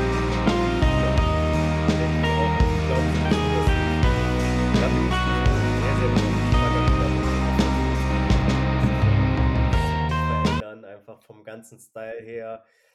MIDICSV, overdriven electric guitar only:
0, 0, Header, 1, 3, 480
1, 0, Start_track
1, 0, Key_signature, -3, "minor"
1, 0, Tempo, 713436
1, 793, Time_signature, 4, 2, 24, 8
1, 7134, End_track
2, 0, Start_track
2, 0, Title_t, "Overdriven electric guitar"
2, 0, Program_c, 0, 29
2, 0, Note_on_c, 0, 55, 58
2, 0, Note_on_c, 0, 60, 70
2, 0, Note_on_c, 0, 63, 72
2, 84, Note_on_c, 0, 48, 63
2, 86, Note_off_c, 0, 55, 0
2, 87, Note_off_c, 0, 60, 0
2, 94, Note_on_c, 0, 55, 74
2, 95, Note_on_c, 0, 60, 75
2, 96, Note_off_c, 0, 63, 0
2, 99, Note_on_c, 0, 63, 88
2, 198, Note_off_c, 0, 63, 0
2, 201, Note_off_c, 0, 60, 0
2, 201, Note_on_c, 0, 63, 72
2, 209, Note_on_c, 0, 60, 65
2, 211, Note_off_c, 0, 55, 0
2, 219, Note_on_c, 0, 55, 58
2, 320, Note_off_c, 0, 48, 0
2, 321, Note_off_c, 0, 55, 0
2, 324, Note_off_c, 0, 60, 0
2, 328, Note_on_c, 0, 48, 94
2, 329, Note_on_c, 0, 55, 103
2, 332, Note_on_c, 0, 60, 99
2, 336, Note_off_c, 0, 63, 0
2, 338, Note_on_c, 0, 63, 107
2, 438, Note_off_c, 0, 63, 0
2, 440, Note_off_c, 0, 60, 0
2, 440, Note_on_c, 0, 63, 78
2, 447, Note_off_c, 0, 55, 0
2, 448, Note_on_c, 0, 60, 63
2, 455, Note_on_c, 0, 55, 66
2, 680, Note_off_c, 0, 48, 0
2, 681, Note_off_c, 0, 60, 0
2, 682, Note_off_c, 0, 63, 0
2, 685, Note_on_c, 0, 63, 72
2, 689, Note_on_c, 0, 60, 63
2, 690, Note_off_c, 0, 55, 0
2, 698, Note_on_c, 0, 55, 65
2, 787, Note_off_c, 0, 60, 0
2, 791, Note_off_c, 0, 55, 0
2, 801, Note_on_c, 0, 51, 98
2, 804, Note_on_c, 0, 55, 116
2, 808, Note_off_c, 0, 63, 0
2, 810, Note_on_c, 0, 63, 104
2, 812, Note_on_c, 0, 58, 105
2, 1024, Note_off_c, 0, 51, 0
2, 1027, Note_off_c, 0, 55, 0
2, 1032, Note_on_c, 0, 51, 71
2, 1035, Note_off_c, 0, 58, 0
2, 1035, Note_on_c, 0, 55, 70
2, 1043, Note_on_c, 0, 58, 78
2, 1045, Note_off_c, 0, 63, 0
2, 1048, Note_on_c, 0, 63, 83
2, 1259, Note_off_c, 0, 51, 0
2, 1263, Note_off_c, 0, 55, 0
2, 1266, Note_off_c, 0, 58, 0
2, 1267, Note_on_c, 0, 51, 105
2, 1271, Note_on_c, 0, 55, 99
2, 1274, Note_on_c, 0, 58, 100
2, 1275, Note_off_c, 0, 63, 0
2, 1278, Note_on_c, 0, 63, 113
2, 1376, Note_off_c, 0, 63, 0
2, 1379, Note_on_c, 0, 63, 74
2, 1384, Note_off_c, 0, 58, 0
2, 1389, Note_off_c, 0, 55, 0
2, 1393, Note_on_c, 0, 58, 64
2, 1398, Note_on_c, 0, 55, 54
2, 1497, Note_off_c, 0, 51, 0
2, 1499, Note_off_c, 0, 55, 0
2, 1501, Note_off_c, 0, 58, 0
2, 1510, Note_off_c, 0, 63, 0
2, 1614, Note_on_c, 0, 63, 71
2, 1625, Note_on_c, 0, 58, 72
2, 1632, Note_on_c, 0, 55, 68
2, 1863, Note_off_c, 0, 63, 0
2, 1865, Note_off_c, 0, 58, 0
2, 1866, Note_on_c, 0, 63, 73
2, 1873, Note_off_c, 0, 55, 0
2, 1873, Note_on_c, 0, 58, 68
2, 1881, Note_on_c, 0, 55, 56
2, 1980, Note_off_c, 0, 55, 0
2, 1982, Note_on_c, 0, 51, 72
2, 1987, Note_off_c, 0, 58, 0
2, 1988, Note_on_c, 0, 55, 73
2, 1995, Note_on_c, 0, 58, 73
2, 1996, Note_off_c, 0, 63, 0
2, 1998, Note_on_c, 0, 63, 84
2, 2094, Note_off_c, 0, 63, 0
2, 2097, Note_on_c, 0, 63, 67
2, 2103, Note_off_c, 0, 58, 0
2, 2110, Note_off_c, 0, 55, 0
2, 2111, Note_on_c, 0, 58, 61
2, 2118, Note_on_c, 0, 55, 52
2, 2215, Note_off_c, 0, 51, 0
2, 2220, Note_off_c, 0, 55, 0
2, 2222, Note_off_c, 0, 58, 0
2, 2223, Note_on_c, 0, 51, 94
2, 2228, Note_on_c, 0, 55, 94
2, 2230, Note_on_c, 0, 58, 101
2, 2233, Note_off_c, 0, 63, 0
2, 2235, Note_on_c, 0, 63, 101
2, 2339, Note_off_c, 0, 63, 0
2, 2340, Note_off_c, 0, 58, 0
2, 2342, Note_on_c, 0, 63, 74
2, 2348, Note_on_c, 0, 58, 68
2, 2352, Note_off_c, 0, 55, 0
2, 2360, Note_on_c, 0, 55, 62
2, 2586, Note_off_c, 0, 51, 0
2, 2586, Note_off_c, 0, 63, 0
2, 2588, Note_on_c, 0, 63, 71
2, 2592, Note_off_c, 0, 58, 0
2, 2597, Note_off_c, 0, 55, 0
2, 2600, Note_on_c, 0, 58, 63
2, 2605, Note_on_c, 0, 55, 61
2, 2700, Note_off_c, 0, 58, 0
2, 2703, Note_off_c, 0, 55, 0
2, 2708, Note_on_c, 0, 47, 103
2, 2720, Note_on_c, 0, 54, 102
2, 2721, Note_on_c, 0, 59, 109
2, 2726, Note_off_c, 0, 63, 0
2, 2729, Note_on_c, 0, 63, 113
2, 2947, Note_off_c, 0, 47, 0
2, 2953, Note_off_c, 0, 54, 0
2, 2955, Note_on_c, 0, 47, 72
2, 2959, Note_off_c, 0, 59, 0
2, 2962, Note_on_c, 0, 54, 78
2, 2967, Note_off_c, 0, 63, 0
2, 2967, Note_on_c, 0, 59, 76
2, 2969, Note_on_c, 0, 63, 82
2, 3179, Note_off_c, 0, 47, 0
2, 3187, Note_on_c, 0, 47, 105
2, 3192, Note_off_c, 0, 54, 0
2, 3194, Note_off_c, 0, 59, 0
2, 3201, Note_on_c, 0, 54, 96
2, 3203, Note_on_c, 0, 59, 105
2, 3204, Note_off_c, 0, 63, 0
2, 3207, Note_on_c, 0, 63, 125
2, 3306, Note_off_c, 0, 63, 0
2, 3308, Note_on_c, 0, 63, 77
2, 3309, Note_off_c, 0, 59, 0
2, 3315, Note_off_c, 0, 54, 0
2, 3318, Note_on_c, 0, 59, 62
2, 3323, Note_on_c, 0, 54, 57
2, 3411, Note_off_c, 0, 47, 0
2, 3417, Note_off_c, 0, 54, 0
2, 3420, Note_off_c, 0, 59, 0
2, 3422, Note_off_c, 0, 63, 0
2, 3542, Note_on_c, 0, 63, 73
2, 3546, Note_on_c, 0, 59, 71
2, 3553, Note_on_c, 0, 54, 55
2, 3785, Note_off_c, 0, 63, 0
2, 3786, Note_off_c, 0, 59, 0
2, 3787, Note_on_c, 0, 63, 68
2, 3794, Note_off_c, 0, 54, 0
2, 3794, Note_on_c, 0, 59, 63
2, 3802, Note_on_c, 0, 54, 65
2, 3895, Note_on_c, 0, 47, 73
2, 3899, Note_off_c, 0, 59, 0
2, 3900, Note_off_c, 0, 54, 0
2, 3907, Note_on_c, 0, 59, 83
2, 3908, Note_on_c, 0, 54, 82
2, 3911, Note_off_c, 0, 63, 0
2, 3914, Note_on_c, 0, 63, 81
2, 4016, Note_off_c, 0, 63, 0
2, 4017, Note_off_c, 0, 59, 0
2, 4019, Note_on_c, 0, 63, 70
2, 4021, Note_off_c, 0, 54, 0
2, 4025, Note_on_c, 0, 59, 61
2, 4029, Note_on_c, 0, 54, 54
2, 4130, Note_off_c, 0, 47, 0
2, 4137, Note_off_c, 0, 54, 0
2, 4138, Note_on_c, 0, 47, 89
2, 4145, Note_off_c, 0, 59, 0
2, 4145, Note_on_c, 0, 54, 105
2, 4152, Note_off_c, 0, 63, 0
2, 4153, Note_on_c, 0, 59, 108
2, 4155, Note_on_c, 0, 63, 108
2, 4255, Note_off_c, 0, 63, 0
2, 4258, Note_on_c, 0, 63, 77
2, 4262, Note_off_c, 0, 59, 0
2, 4270, Note_off_c, 0, 54, 0
2, 4270, Note_on_c, 0, 59, 69
2, 4278, Note_on_c, 0, 54, 67
2, 4503, Note_off_c, 0, 47, 0
2, 4510, Note_off_c, 0, 63, 0
2, 4511, Note_off_c, 0, 59, 0
2, 4513, Note_on_c, 0, 63, 83
2, 4514, Note_off_c, 0, 54, 0
2, 4519, Note_on_c, 0, 59, 64
2, 4522, Note_on_c, 0, 54, 57
2, 4619, Note_off_c, 0, 59, 0
2, 4620, Note_off_c, 0, 54, 0
2, 4621, Note_on_c, 0, 48, 99
2, 4632, Note_on_c, 0, 55, 104
2, 4636, Note_on_c, 0, 60, 101
2, 4639, Note_off_c, 0, 63, 0
2, 4642, Note_on_c, 0, 63, 103
2, 4849, Note_off_c, 0, 48, 0
2, 4854, Note_off_c, 0, 55, 0
2, 4857, Note_on_c, 0, 48, 71
2, 4860, Note_off_c, 0, 60, 0
2, 4862, Note_on_c, 0, 55, 78
2, 4864, Note_off_c, 0, 63, 0
2, 4868, Note_on_c, 0, 60, 71
2, 4872, Note_on_c, 0, 63, 77
2, 5085, Note_off_c, 0, 48, 0
2, 5092, Note_off_c, 0, 55, 0
2, 5093, Note_on_c, 0, 48, 97
2, 5096, Note_off_c, 0, 60, 0
2, 5099, Note_off_c, 0, 63, 0
2, 5100, Note_on_c, 0, 55, 84
2, 5105, Note_on_c, 0, 60, 100
2, 5107, Note_on_c, 0, 63, 99
2, 5198, Note_off_c, 0, 63, 0
2, 5204, Note_off_c, 0, 60, 0
2, 5206, Note_on_c, 0, 63, 72
2, 5212, Note_on_c, 0, 60, 59
2, 5215, Note_off_c, 0, 55, 0
2, 5223, Note_on_c, 0, 55, 57
2, 5328, Note_off_c, 0, 48, 0
2, 5330, Note_off_c, 0, 55, 0
2, 5331, Note_off_c, 0, 63, 0
2, 5333, Note_off_c, 0, 60, 0
2, 5451, Note_on_c, 0, 63, 72
2, 5462, Note_on_c, 0, 60, 70
2, 5468, Note_on_c, 0, 55, 59
2, 5691, Note_off_c, 0, 63, 0
2, 5699, Note_on_c, 0, 63, 76
2, 5702, Note_off_c, 0, 60, 0
2, 5709, Note_off_c, 0, 55, 0
2, 5710, Note_on_c, 0, 60, 72
2, 5717, Note_on_c, 0, 55, 59
2, 5809, Note_on_c, 0, 48, 68
2, 5810, Note_off_c, 0, 55, 0
2, 5812, Note_off_c, 0, 60, 0
2, 5818, Note_on_c, 0, 55, 66
2, 5821, Note_on_c, 0, 60, 68
2, 5822, Note_off_c, 0, 63, 0
2, 5830, Note_on_c, 0, 63, 74
2, 5926, Note_off_c, 0, 63, 0
2, 5934, Note_on_c, 0, 63, 68
2, 5937, Note_off_c, 0, 60, 0
2, 5945, Note_off_c, 0, 55, 0
2, 5945, Note_on_c, 0, 60, 63
2, 5954, Note_on_c, 0, 55, 51
2, 6045, Note_off_c, 0, 48, 0
2, 6053, Note_on_c, 0, 48, 88
2, 6056, Note_off_c, 0, 55, 0
2, 6061, Note_off_c, 0, 60, 0
2, 6064, Note_on_c, 0, 55, 92
2, 6065, Note_off_c, 0, 63, 0
2, 6069, Note_on_c, 0, 60, 98
2, 6073, Note_on_c, 0, 63, 101
2, 6166, Note_off_c, 0, 63, 0
2, 6174, Note_on_c, 0, 63, 67
2, 6176, Note_off_c, 0, 60, 0
2, 6184, Note_on_c, 0, 60, 67
2, 6185, Note_off_c, 0, 55, 0
2, 6193, Note_on_c, 0, 55, 58
2, 6412, Note_off_c, 0, 63, 0
2, 6417, Note_off_c, 0, 60, 0
2, 6420, Note_on_c, 0, 63, 67
2, 6421, Note_off_c, 0, 48, 0
2, 6425, Note_off_c, 0, 55, 0
2, 6425, Note_on_c, 0, 60, 73
2, 6433, Note_on_c, 0, 55, 53
2, 6530, Note_off_c, 0, 63, 0
2, 6533, Note_off_c, 0, 60, 0
2, 6537, Note_off_c, 0, 55, 0
2, 7134, End_track
3, 0, Start_track
3, 0, Title_t, "Muted overdriven electric guitar strokes"
3, 1505, Note_on_c, 9, 29, 54
3, 1572, Note_off_c, 9, 29, 0
3, 3419, Note_on_c, 9, 29, 47
3, 3486, Note_off_c, 9, 29, 0
3, 5336, Note_on_c, 9, 29, 46
3, 5403, Note_off_c, 9, 29, 0
3, 7134, End_track
0, 0, End_of_file